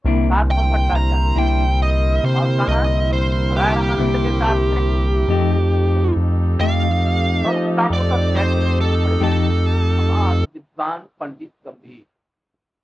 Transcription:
0.04 0.88 C2 loud
0.04 0.31 C3 medium
0.04 5.26 D3 medium
0.04 0.32 A#3 medium
0.04 5.26 A#3 medium
0.04 0.32 D4 loud
0.04 5.25 E4 medium
0.04 5.26 E4 medium
0.04 0.32 E4 medium
0.04 5.26 G4 medium
0.04 5.25 A#4 medium
0.04 2.64 C5 medium
0.51 0.92 G5 loud
0.92 1.32 C2 medium
0.92 1.36 A#5 medium
1.36 2.19 C2 medium
1.36 1.63 C3 medium
1.36 1.63 A#3 medium
1.36 1.62 D4 medium
1.36 1.62 E4 medium
1.36 1.80 G5 medium
1.82 2.23 D#5 medium
2.23 2.63 C3 medium
2.23 2.67 C5 medium
2.66 3.94 C2 loud
2.66 5.26 C5 medium
2.66 3.10 D#5 medium
3.13 3.54 C5 medium
3.56 6.13 G4 medium
3.98 5.25 C2 medium
3.98 4.25 C3 soft
3.98 4.25 A#3 soft
3.98 4.24 D4 medium
3.98 4.24 E4 medium
5.28 6.12 F2 loud
5.28 5.55 F3 medium
5.28 10.46 A3 medium
5.28 5.55 A3 medium
5.28 10.46 C4 medium
5.28 10.46 D#4 medium
5.28 5.56 D#4 medium
5.28 10.46 D#4 medium
5.28 10.46 G4 medium
5.28 5.56 G4 medium
5.28 10.46 A4 medium
6.16 6.56 F2 loud
6.59 7.43 F2 medium
6.59 6.87 F3 medium
6.59 6.86 A3 medium
6.59 6.86 D#4 medium
6.59 6.86 G4 medium
6.59 7.51 F5 medium
7.46 7.86 F3 medium
7.51 7.87 D#5 medium
7.90 9.17 F2 loud
7.90 8.34 D5 medium
8.37 8.78 C5 medium
8.81 9.21 A4 medium
9.20 10.46 F2 medium
9.20 9.48 F3 medium
9.20 9.47 A3 medium
9.20 9.47 D#4 medium
9.20 9.47 G4 medium
9.20 10.46 A4 medium

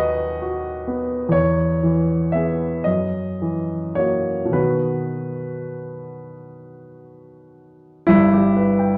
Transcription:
0.00 1.31 D#2 soft
0.00 1.37 F#3 soft
0.00 0.25 F#4 soft
0.00 0.70 B4 soft
0.00 1.34 D#5 medium
0.00 1.37 F#5 medium
0.00 1.38 G#5 medium
0.42 1.16 F#4 soft
0.87 1.35 B3 soft
1.29 2.80 E2 medium
1.29 2.32 C#5 medium
1.83 2.65 E3 soft
2.32 2.83 B3 soft
2.32 2.83 G#4 soft
2.32 2.86 E5 medium
2.84 4.52 F#2 soft
2.84 3.97 D#5 medium
3.42 4.33 E3 soft
3.95 4.52 A#3 soft
3.95 4.52 F#4 soft
3.95 4.55 C#5 medium
4.45 8.00 B2 soft
4.51 8.03 D#3 soft
4.51 8.04 B3 soft
4.51 8.04 F#4 soft
4.51 6.32 B4 medium
8.07 8.97 G1 medium
8.07 8.97 G2 medium
8.07 8.97 E4 medium
8.33 8.71 G4 soft
8.57 8.93 B4 soft
8.79 8.97 G5 soft

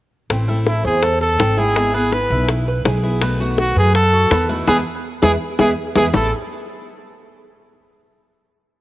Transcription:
0.30 0.81 A1 medium
0.30 0.48 E3 medium
0.30 0.48 A3 medium
0.30 0.48 C4 medium
0.30 0.47 E4 medium
0.30 high bongo medium
0.48 1.02 A3 medium
0.48 1.02 C4 medium
0.48 1.03 E4 medium
0.48 0.83 A4 medium
0.67 0.84 E4 medium
0.67 high bongo medium
0.84 1.35 E2 medium
0.84 1.05 G#4 medium
0.84 1.20 C5 medium
0.84 high bongo soft
1.03 1.21 A4 medium
1.03 muted steel-string acoustic guitar stroke medium
1.03 high bongo medium
1.21 1.39 A4 medium
1.21 1.60 A4 medium
1.21 high bongo soft
1.39 2.24 G#1 medium
1.39 1.57 E3 soft
1.39 1.57 A3 soft
1.39 1.57 C4 medium
1.39 1.57 C4 soft
1.39 1.56 E4 medium
1.39 high bongo medium
1.39 low bongo medium
1.57 1.75 A3 medium
1.57 1.75 C4 medium
1.57 1.75 E4 medium
1.57 1.93 E4 medium
1.57 1.95 G#4 loud
1.57 high bongo soft
1.75 1.93 G#3 medium
1.75 1.93 B3 medium
1.75 1.92 E4 medium
1.75 high bongo medium
1.93 2.29 B3 medium
1.93 2.48 B3 medium
1.93 2.47 E4 medium
1.93 2.14 G#4 medium
1.93 high bongo soft
2.12 2.49 B4 medium
2.12 high bongo medium
2.30 2.81 B1 medium
2.30 2.66 E4 medium
2.30 high bongo soft
2.48 muted steel-string acoustic guitar stroke medium
2.48 high bongo medium
2.68 2.85 B4 medium
2.85 3.70 B1 medium
2.85 3.02 G#3 soft
2.85 3.03 B3 soft
2.85 3.02 E4 medium
2.85 3.20 G#4 medium
2.85 high bongo medium
2.85 low bongo medium
3.03 3.21 B3 medium
3.03 3.21 E4 medium
3.03 high bongo soft
3.21 3.39 B2 medium
3.21 3.39 D#3 medium
3.21 3.39 A3 medium
3.21 3.40 B3 medium
3.21 3.39 B3 medium
3.21 3.39 F#4 medium
3.21 high bongo medium
3.40 3.94 D#3 medium
3.40 3.94 A3 medium
3.40 3.95 B3 medium
3.40 3.94 F#4 medium
3.40 3.75 F#4 medium
3.58 3.76 F#4 medium
3.58 high bongo medium
3.76 4.27 F#2 medium
3.76 3.94 G#4 loud
3.76 4.12 B4 medium
3.76 high bongo soft
3.94 4.46 A4 loud
3.94 muted steel-string acoustic guitar stroke medium
3.94 high bongo medium
4.13 4.31 F#4 medium
4.13 high bongo soft
4.31 4.65 E2 medium
4.31 4.48 D#3 soft
4.31 4.49 A3 soft
4.31 4.49 B3 medium
4.31 4.48 B3 medium
4.31 4.48 F#4 soft
4.31 high bongo medium
4.31 low bongo medium
4.49 4.67 D#3 medium
4.49 4.66 A3 medium
4.49 4.66 B3 medium
4.49 4.66 E4 medium
4.49 4.67 F#4 medium
4.49 high bongo soft
4.67 4.81 E2 medium
4.67 4.79 G#3 medium
4.67 4.79 B3 loud
4.67 4.79 E4 medium
4.67 4.79 G#4 medium
4.67 4.77 G#4 loud
4.67 low bongo medium
5.22 5.36 E2 medium
5.22 5.34 G#3 medium
5.22 5.34 B3 medium
5.22 5.34 E4 medium
5.22 5.34 G#4 medium
5.22 5.32 G#4 medium
5.22 low bongo medium
5.59 5.73 E2 medium
5.59 5.71 G#3 medium
5.59 5.71 B3 medium
5.59 5.71 E4 medium
5.59 5.71 G#4 medium
5.59 5.69 G#4 medium
5.59 low bongo medium
5.95 6.09 E2 medium
5.95 6.08 G#3 medium
5.95 6.08 B3 medium
5.95 6.08 E4 loud
5.95 6.08 E4 medium
5.95 6.08 G#4 medium
5.95 6.05 G#4 medium
5.95 low bongo medium
6.13 6.31 A1 medium
6.13 6.28 A2 medium
6.13 6.29 E3 medium
6.13 6.31 A3 medium
6.13 6.29 A3 medium
6.13 6.29 C4 medium
6.13 6.31 E4 medium
6.13 6.29 E4 medium
6.13 6.31 A4 medium
6.13 6.32 A4 medium
6.13 low bongo medium

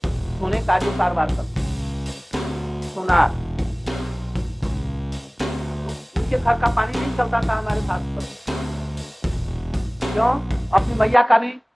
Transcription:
0.04 0.56 E1 medium
0.04 kick loud
0.04 open hi-hat medium
0.53 kick medium
0.53 open hi-hat medium
0.80 1.32 B1 medium
0.80 snare loud
0.80 open hi-hat medium
1.29 kick medium
1.29 open hi-hat medium
1.56 2.09 C#2 medium
1.56 kick medium
1.56 open hi-hat medium
2.06 open hi-hat medium
2.33 2.85 D2 medium
2.33 snare loud
2.33 open hi-hat medium
2.82 open hi-hat medium
3.09 3.62 E1 medium
3.09 kick loud
3.09 open hi-hat medium
3.59 kick medium
3.59 open hi-hat medium
3.86 4.39 B1 medium
3.86 snare loud
3.86 open hi-hat medium
4.35 kick medium
4.35 open hi-hat medium
4.63 5.15 C#2 medium
4.63 kick medium
4.63 open hi-hat medium
5.12 open hi-hat medium
5.39 5.92 D2 medium
5.39 snare loud
5.39 open hi-hat medium
5.89 open hi-hat medium
6.16 6.69 E1 medium
6.16 kick loud
6.16 open hi-hat medium
6.66 kick medium
6.66 open hi-hat medium
6.93 7.46 B1 medium
6.93 snare loud
6.93 open hi-hat medium
7.43 kick medium
7.43 open hi-hat medium
7.69 8.22 C#2 medium
7.69 kick medium
7.69 open hi-hat medium
8.20 open hi-hat medium
8.47 9.00 D2 medium
8.47 snare loud
8.47 open hi-hat medium
8.97 open hi-hat medium
9.24 9.77 E1 medium
9.24 kick loud
9.24 open hi-hat medium
9.74 kick medium
9.74 open hi-hat medium
10.01 10.54 B1 medium
10.01 snare loud
10.01 open hi-hat medium
10.50 kick medium
10.50 open hi-hat medium
10.78 11.15 C#2 loud
10.78 kick medium
10.78 open hi-hat medium

